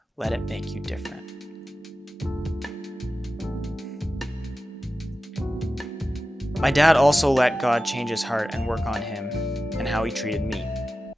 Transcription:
0.23 fingered electric bass G1, tine electric piano G3 A#3 D4 F4, kick, closed hi-hat
0.28 tine electric piano A4
0.48 closed hi-hat
0.63 closed hi-hat
0.84 kick, closed hi-hat
1.05 cross-stick, closed hi-hat
1.28 closed hi-hat
1.41 closed hi-hat
1.67 closed hi-hat
1.85 closed hi-hat
2.07 closed hi-hat
2.20 fingered electric bass F1, tine electric piano G3 A#3 D4, kick, closed hi-hat
2.24 tine electric piano F4 A4
2.45 kick, closed hi-hat
2.62 cross-stick, closed hi-hat
2.84 closed hi-hat
3.00 fingered electric bass A#1, closed hi-hat
3.24 closed hi-hat
3.39 fingered electric bass A1, tine electric piano G3 B3 C4 E4, closed hi-hat
3.44 tine electric piano A4
3.64 closed hi-hat
3.79 closed hi-hat
4.01 fingered electric bass G1, kick, closed hi-hat
4.21 fingered electric bass B1, cross-stick, closed hi-hat
4.44 closed hi-hat
4.57 closed hi-hat
4.83 fingered electric bass A1, closed hi-hat
5.00 closed hi-hat
5.23 closed hi-hat
5.36 fingered electric bass A1, tine electric piano G3 B3 C4, kick, closed hi-hat
5.40 tine electric piano E4 F#4
5.61 fingered electric bass A2, kick, closed hi-hat
5.78 muted fingered electric bass stroke, cross-stick, closed hi-hat
6.00 fingered electric bass A1, kick, closed hi-hat
6.16 closed hi-hat
6.40 fingered electric bass G#1, closed hi-hat
6.54 fingered electric bass G1, tine electric piano G3 A#3 D4 F4, kick, closed hi-hat
6.60 tine electric piano A4
6.80 closed hi-hat
6.95 vibraphone F5, closed hi-hat
7.16 kick, closed hi-hat
7.37 vibraphone G5, cross-stick, closed hi-hat
7.60 closed hi-hat
7.73 closed hi-hat
7.77 vibraphone A5
7.98 closed hi-hat
8.16 closed hi-hat
8.39 closed hi-hat
8.52 fingered electric bass F1, kick, closed hi-hat
8.56 vibraphone F5
8.77 kick, closed hi-hat
8.93 vibraphone D5, cross-stick, closed hi-hat
9.16 closed hi-hat
9.31 fingered electric bass A#1, tine electric piano G3 A#3 D4 F4, vibraphone D5, open hi-hat
9.36 tine electric piano A4
9.56 closed hi-hat
9.71 fingered electric bass A1, tine electric piano G3 A3 C4 E4, vibraphone C5, closed hi-hat
9.76 tine electric piano A4
9.95 closed hi-hat
10.10 vibraphone D5, closed hi-hat
10.32 fingered electric bass G1, kick, closed hi-hat
10.52 fingered electric bass B1, vibraphone E5, cross-stick, closed hi-hat
10.76 closed hi-hat
10.88 closed hi-hat

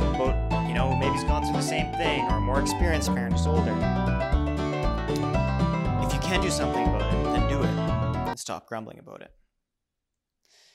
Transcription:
Already playing: steel-string acoustic guitar B2
0.00 steel-string acoustic guitar D3 G3 B3 E4, five-string banjo G3 B3 D4, resonator guitar played with a steel bar D5
0.13 steel-string acoustic guitar B3 E4, resonator guitar played with a steel bar F#5
0.25 upright bass A1, steel-string acoustic guitar A2, resonator guitar played with a steel bar E5
0.50 steel-string acoustic guitar E3 A3 C4 E4, five-string banjo A3 C4 E4, resonator guitar played with a steel bar A5
0.65 resonator guitar played with a steel bar F#5
0.76 upright bass E1, steel-string acoustic guitar E2, resonator guitar played with a steel bar G5
0.91 resonator guitar played with a steel bar A5
1.02 steel-string acoustic guitar E3 A3 C4 E4, five-string banjo A3 C4 E4, resonator guitar played with a steel bar B5
1.17 resonator guitar played with a steel bar G#5
1.28 upright bass D2, steel-string acoustic guitar D3, resonator guitar played with a steel bar A5
1.42 resonator guitar played with a steel bar G5
1.52 steel-string acoustic guitar D3 A3 C4 F#4, five-string banjo A3 C4 D4, resonator guitar played with a steel bar F#5
1.66 steel-string acoustic guitar C4 F#4, resonator guitar played with a steel bar E5
1.78 upright bass A1, steel-string acoustic guitar A2, resonator guitar played with a steel bar F#5
1.93 resonator guitar played with a steel bar G5
2.03 steel-string acoustic guitar D3 A3 C4 F#4, five-string banjo A3 C4 D4, resonator guitar played with a steel bar A5
2.17 steel-string acoustic guitar C4 F#4, resonator guitar played with a steel bar A#5
2.29 upright bass G1, steel-string acoustic guitar G2, resonator guitar played with a steel bar B5
2.54 steel-string acoustic guitar D3 G3 B3 G4, five-string banjo G3 B3 D4
2.68 steel-string acoustic guitar B3 G4, resonator guitar played with a steel bar A5
2.79 upright bass D2, steel-string acoustic guitar G2, resonator guitar played with a steel bar G5
2.94 resonator guitar played with a steel bar D5
3.05 steel-string acoustic guitar F#2, five-string banjo G3 B3 D4
3.31 steel-string acoustic guitar E2, upright bass E2, five-string banjo B3
3.45 five-string banjo G3
3.55 steel-string acoustic guitar E3 G3 B3 E4, five-string banjo B3
3.71 five-string banjo E4
3.81 upright bass B1, steel-string acoustic guitar B2, five-string banjo G4, resonator guitar played with a steel bar E5
3.96 five-string banjo G3, resonator guitar played with a steel bar G4
4.06 steel-string acoustic guitar C3, five-string banjo E4, resonator guitar played with a steel bar B4
4.20 five-string banjo G4, resonator guitar played with a steel bar E5
4.32 upright bass D2, steel-string acoustic guitar D3, five-string banjo A3, resonator guitar played with a steel bar F#5
4.46 five-string banjo D4, resonator guitar played with a steel bar E5
4.57 steel-string acoustic guitar D3 A3 D4 F#4, five-string banjo A3, resonator guitar played with a steel bar D5
4.73 five-string banjo D4, resonator guitar played with a steel bar C5
4.83 upright bass A1, steel-string acoustic guitar A2, five-string banjo D4, resonator guitar played with a steel bar D5
4.97 five-string banjo A3, resonator guitar played with a steel bar F#4
5.08 steel-string acoustic guitar D3 A3 D4 F#4, five-string banjo D4, resonator guitar played with a steel bar A4
5.23 five-string banjo D4, resonator guitar played with a steel bar D5
5.33 upright bass C2, steel-string acoustic guitar C3, five-string banjo G3, resonator guitar played with a steel bar E5
5.47 five-string banjo G4, resonator guitar played with a steel bar C5
5.59 steel-string acoustic guitar E3 G3 C4 E4, five-string banjo G3, resonator guitar played with a steel bar D5
5.73 five-string banjo E4, resonator guitar played with a steel bar C5
5.85 upright bass G1, steel-string acoustic guitar B2, five-string banjo C4
5.99 five-string banjo G3
6.10 steel-string acoustic guitar C3, five-string banjo G4
6.24 five-string banjo E4
6.35 upright bass D2, steel-string acoustic guitar D3, five-string banjo G3, resonator guitar played with a steel bar D5
6.42 five-string banjo A3
6.50 five-string banjo D4
6.59 steel-string acoustic guitar D3 A3 D4 F#4, five-string banjo A3
6.74 five-string banjo D4, steel-string acoustic guitar D4 F#4, resonator guitar played with a steel bar A#4
6.85 upright bass A1, steel-string acoustic guitar A2, five-string banjo D4
6.99 five-string banjo A3, resonator guitar played with a steel bar C5
7.10 steel-string acoustic guitar D3 A3 D4 F#4, five-string banjo D4
7.24 steel-string acoustic guitar D4 F#4, five-string banjo D4, resonator guitar played with a steel bar D5
7.36 upright bass A1, steel-string acoustic guitar A2, five-string banjo C#4, resonator guitar played with a steel bar C#5
7.52 five-string banjo E4
7.61 steel-string acoustic guitar E3 A3 C#4 E4, five-string banjo G4
7.77 five-string banjo A3
7.87 upright bass E1, steel-string acoustic guitar A2, five-string banjo E4, resonator guitar played with a steel bar C#5
8.02 five-string banjo C#4
8.14 steel-string acoustic guitar B2, five-string banjo E4
8.26 five-string banjo G4, resonator guitar played with a steel bar A#4

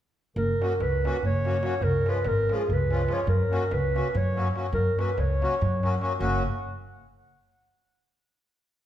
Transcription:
0.36 upright bass F#1, clarinet A#4, darbuka dum
0.49 darbuka tek
0.60 accordion F#3 A#3 C#4 F#4, darbuka tek
0.71 darbuka tek
0.80 upright bass C#2, clarinet B4, darbuka tek
0.93 darbuka tek
1.04 accordion F#3 A#3 C#4 F#4, darbuka tek
1.14 darbuka tek
1.23 upright bass F#1, clarinet C#5, darbuka dum
1.34 darbuka tek
1.45 accordion F#3 A#3 C#4 F#4, darbuka tek
1.62 accordion F#3 A#3 C#4 F#4, darbuka tek
1.72 darbuka tek
1.81 upright bass C#2, clarinet A#4, darbuka dum
1.94 darbuka tek
2.05 accordion F3 G#3 C#4 F4, darbuka tek
2.10 clarinet B4
2.15 darbuka tek
2.25 upright bass G#1, clarinet A#4, darbuka tek
2.38 darbuka tek
2.49 accordion F3 G#3 C#4 F4, darbuka tek
2.54 clarinet G#4
2.59 darbuka tek
2.68 upright bass C#2, darbuka dum
2.72 clarinet B4
2.80 darbuka tek
2.89 accordion F3 G#3 C#4 F4, darbuka tek
3.07 accordion F3 G#3 C#4 F4, darbuka tek
3.13 clarinet C#5
3.27 upright bass F#2, clarinet A#4, darbuka dum
3.40 darbuka tek
3.50 accordion F#3 A#3 C#4 F#4, darbuka tek
3.71 upright bass C#2, clarinet B4, darbuka tek
3.84 darbuka tek
3.94 accordion F#3 A#3 C#4 F#4, darbuka tek
4.06 darbuka tek
4.15 upright bass F#2, clarinet C#5, darbuka dum
4.27 darbuka tek
4.35 accordion F#3 A#3 C#4 F#4, darbuka tek
4.54 accordion F#3 A#3 C#4 F#4, darbuka tek
4.65 darbuka tek
4.72 upright bass F#2, clarinet A#4, darbuka dum
4.87 darbuka tek
4.97 accordion F#3 A#3 C#4 F#4, clarinet B4, darbuka tek
5.09 darbuka tek
5.17 upright bass C#2, clarinet C#5, darbuka tek
5.41 accordion F#3 A#3 C#4 F#4, darbuka tek
5.61 upright bass F#2, darbuka dum
5.72 darbuka tek
5.82 accordion F#3 A#3 C#4 F#4, darbuka tek
5.92 darbuka tek
6.00 accordion F#3 A#3 C#4 F#4, darbuka tek
6.19 upright bass F#1, accordion F#3 A#3 C#4 F#4, clarinet F#5, darbuka dum

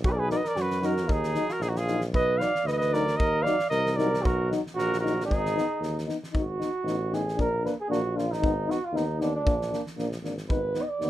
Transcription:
0.04 tuba B1, flugelhorn F#4, trumpet B4, kick
0.10 flugelhorn A#4, trumpet D5
0.16 flugelhorn G#4, trumpet B4
0.30 euphonium F#3 D#4, flugelhorn A#4, trumpet D5, snare
0.36 flugelhorn B4, trumpet D#5
0.44 flugelhorn A#4, trumpet D5, snare
0.56 tuba F#2, flugelhorn F#4, snare
0.61 trumpet B4
0.71 snare
0.80 euphonium F#3 D#4, flugelhorn F#4, snare
0.85 trumpet A#4
0.97 snare
1.07 tuba D#2, flugelhorn D#4, kick
1.12 trumpet G#4
1.23 snare
1.34 euphonium F#3 D#4, snare
1.49 flugelhorn F#4, trumpet A#4, snare
1.60 tuba A#1, flugelhorn D#4, trumpet G#4, snare
1.69 flugelhorn D#4, trumpet F#4
1.76 flugelhorn F4, trumpet G#4, snare
1.87 euphonium F#3 D#4, snare
2.01 snare
2.12 tuba B1, flugelhorn B4, trumpet D#5, kick
2.38 euphonium F#3 D#4, flugelhorn D5, trumpet F5, snare
2.55 snare
2.65 tuba D2, flugelhorn B4, trumpet D#5, snare
2.72 flugelhorn B4, trumpet D#5
2.78 flugelhorn B4, trumpet D#5, snare
2.93 euphonium F#3 D#4, flugelhorn A#4, trumpet D5, snare
3.08 snare
3.17 tuba D#2, flugelhorn A#4, trumpet D#5, kick
3.42 euphonium F#3 D#4, flugelhorn D5, trumpet F5, snare
3.59 snare
3.69 tuba C2, flugelhorn A#4, trumpet D#5, snare
3.86 snare
3.97 euphonium F#3 D#4, flugelhorn A#4, trumpet D5, snare
4.14 snare
4.22 tuba B1, flugelhorn F#4, trumpet A#4, kick
4.50 euphonium F#3 D#4, snare
4.66 snare
4.75 tuba A#1, flugelhorn F#4, trumpet A#4, snare
4.93 snare
5.00 euphonium F#3 D#4, flugelhorn F#4, trumpet A#4
5.06 snare
5.20 snare
5.25 tuba G#1, flugelhorn D#4, trumpet G#4
5.31 kick
5.46 snare
5.55 euphonium B3 D#4, snare
5.80 tuba D#2, snare
5.98 snare
6.07 euphonium B3 D#4, snare
6.23 snare
6.32 tuba G#1, euphonium B3 D#4, kick
6.37 flugelhorn F#4
6.59 euphonium B3 D#4, snare
6.84 tuba A1, euphonium B3 D#4, snare
7.11 euphonium B3 D#4, flugelhorn G#4, snare
7.28 snare
7.37 tuba A#1, euphonium A#3 D4, flugelhorn A#4, kick
7.63 euphonium A#3 D4, flugelhorn B4, snare
7.81 flugelhorn G#4
7.89 tuba A#1, euphonium A#3 D4, flugelhorn F#4, snare
8.14 euphonium A#3 D4, flugelhorn F4
8.19 snare
8.32 flugelhorn D#4, snare
8.40 tuba G#1, euphonium B3 D#4, kick
8.66 euphonium B3 D#4, flugelhorn F#4
8.71 snare
8.85 flugelhorn F4
8.92 tuba D#2, euphonium B3 D#4, flugelhorn D#4
8.97 snare
9.19 euphonium B3 D#4, flugelhorn D4, snare
9.35 flugelhorn D4
9.43 tuba A#1, euphonium A#3 D4, kick
9.62 snare
9.70 euphonium A#3 D4, snare
9.87 snare
9.97 tuba A#1, euphonium A#3 D4, snare
10.12 snare
10.22 tuba G#1, euphonium A#3 D4, snare
10.38 snare
10.47 tuba G#1, euphonium B3 D#4, flugelhorn B4, kick
10.74 euphonium B3 D#4, snare
10.81 flugelhorn D#5
10.89 flugelhorn D5
11.00 tuba D#2, euphonium B3 D#4, snare

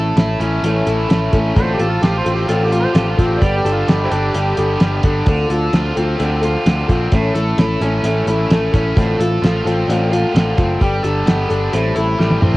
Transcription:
Already playing: picked electric bass A1, overdriven electric guitar A2, steel-string acoustic guitar A3 C#4 E4 A4
0.16 picked electric bass A1, steel-string acoustic guitar A3 C#4 E4 A4, snare, closed hi-hat
0.40 picked electric bass A1, steel-string acoustic guitar A3 C#4 E4 A4, closed hi-hat
0.63 picked electric bass A1, steel-string acoustic guitar A2 E3 A3 C#4 E4 A4, closed hi-hat
0.86 picked electric bass A1, steel-string acoustic guitar A3 C#4 E4 A4, closed hi-hat
1.08 picked electric bass A1, steel-string acoustic guitar A3 C#4 E4 A4, snare, closed hi-hat
1.32 picked electric bass A1, steel-string acoustic guitar A3 C#4 E4 A4, kick, closed hi-hat
1.56 picked electric bass A1, steel-string acoustic guitar A2 D3 A3 C4 F4 A4, harmonica C5, kick, closed hi-hat
1.74 harmonica G4
1.79 picked electric bass A1, steel-string acoustic guitar A3 C4 F4 A4, closed hi-hat
1.88 harmonica F4
2.01 picked electric bass A1, steel-string acoustic guitar A3 C4 F4 A4, harmonica G4, snare, closed hi-hat
2.18 harmonica C5
2.24 picked electric bass A1, steel-string acoustic guitar A3 C4 F4 A4, closed hi-hat
2.34 harmonica G4
2.48 picked electric bass A1, steel-string acoustic guitar A2 D3 A3 C4 F4 A4, harmonica F4, closed hi-hat
2.64 harmonica G4
2.70 steel-string acoustic guitar A3 C4 F4 A4, closed hi-hat
2.80 harmonica C5
2.93 picked electric bass A1, overdriven electric guitar D3, steel-string acoustic guitar A3 C4 F4 A4, harmonica G4, snare, closed hi-hat
3.10 harmonica F4
3.17 picked electric bass A1, steel-string acoustic guitar A3 C4 F4 A4, kick, closed hi-hat
3.26 harmonica G4
3.40 picked electric bass G1, steel-string acoustic guitar G3 B3 D4 G4 A4, harmonica D5, kick, closed hi-hat
3.57 harmonica G4
3.64 picked electric bass G1, steel-string acoustic guitar D4 G4 A4, closed hi-hat
3.72 harmonica F4
3.87 picked electric bass G1, steel-string acoustic guitar B3 D4 G4 A4, harmonica G4, snare, closed hi-hat
4.04 harmonica C4 E4 G4
4.11 picked electric bass G1, steel-string acoustic guitar D4 G4 A4, closed hi-hat
4.34 picked electric bass G1, steel-string acoustic guitar G3 B3 D4 G4 A4, closed hi-hat
4.57 picked electric bass G1, overdriven electric guitar B3, steel-string acoustic guitar D4 G4 A4, closed hi-hat
4.80 picked electric bass G1, overdriven electric guitar G3, steel-string acoustic guitar B3 D4 G4 A4, snare, closed hi-hat
5.03 picked electric bass G1, steel-string acoustic guitar D4 G4 A4, kick, closed hi-hat
5.26 picked electric bass D2, steel-string acoustic guitar D3 A3 C4 F4 A4, kick, closed hi-hat
5.49 picked electric bass D2, steel-string acoustic guitar C4 F4 A4, closed hi-hat
5.72 picked electric bass D2, steel-string acoustic guitar A3 C4 F4 A4, snare, closed hi-hat
5.96 picked electric bass D2, steel-string acoustic guitar C4 F4 A4, closed hi-hat
6.18 picked electric bass D2, steel-string acoustic guitar D3 A3 C4 F4 A4, closed hi-hat
6.42 steel-string acoustic guitar C4 F4 A4, closed hi-hat
6.65 picked electric bass D2, overdriven electric guitar D3, steel-string acoustic guitar A3 C4 F4 A4, snare, closed hi-hat
6.88 picked electric bass A#1, steel-string acoustic guitar C4 F4 A4, kick, closed hi-hat
7.12 picked electric bass A1, steel-string acoustic guitar A2 E3 A3 C#4 E4 A4, kick, closed hi-hat
7.35 picked electric bass A1, steel-string acoustic guitar A3 C#4 E4 A4, closed hi-hat
7.57 picked electric bass A1, steel-string acoustic guitar A3 C#4 E4 A4, snare, closed hi-hat
7.81 picked electric bass A1, steel-string acoustic guitar A3 C#4 E4 A4, closed hi-hat
8.04 picked electric bass A1, steel-string acoustic guitar A2 E3 A3 C#4 E4 A4, closed hi-hat
8.27 picked electric bass A1, steel-string acoustic guitar C#4 E4 A4, closed hi-hat
8.31 steel-string acoustic guitar A3
8.50 picked electric bass A1, steel-string acoustic guitar A3 C#4 E4 A4, snare, closed hi-hat
8.72 picked electric bass A1, steel-string acoustic guitar A3 C#4 E4 A4, kick, closed hi-hat
8.97 picked electric bass A1, steel-string acoustic guitar A2 D3 A3 C4 F4 A4, kick, closed hi-hat
9.19 picked electric bass A1, steel-string acoustic guitar A3 C4 F4 A4, closed hi-hat
9.42 picked electric bass A1, steel-string acoustic guitar A3 C4 F4 A4, snare, closed hi-hat
9.65 picked electric bass A1, steel-string acoustic guitar A3 C4 F4 A4, closed hi-hat
9.88 picked electric bass A1, steel-string acoustic guitar A2 D3 A3 C4 F4 A4, closed hi-hat
10.12 steel-string acoustic guitar A3 C4 F4 A4, closed hi-hat
10.32 picked electric bass A1, overdriven electric guitar D3, steel-string acoustic guitar A3 C4 F4 A4, closed hi-hat
10.37 snare
10.57 picked electric bass F#1, steel-string acoustic guitar A3 C4 F4 A4, kick, closed hi-hat
10.81 picked electric bass G1, steel-string acoustic guitar G3 B3 D4 G4 A4, kick, closed hi-hat
11.03 picked electric bass G1, steel-string acoustic guitar D4 G4 A4, closed hi-hat
11.25 picked electric bass G1, steel-string acoustic guitar B3 D4 G4 A4, snare, closed hi-hat
11.49 picked electric bass G1, steel-string acoustic guitar D4 G4 A4, closed hi-hat
11.72 picked electric bass A1, steel-string acoustic guitar A2 E3 G3 C4 E4 A4, closed hi-hat
11.96 picked electric bass A1, steel-string acoustic guitar G3 C4 E4 A4, closed hi-hat
12.18 picked electric bass A1, steel-string acoustic guitar G3 C4 E4 A4, snare
12.31 high tom
12.41 picked electric bass A1, steel-string acoustic guitar G3 C4 E4 A4, mid tom

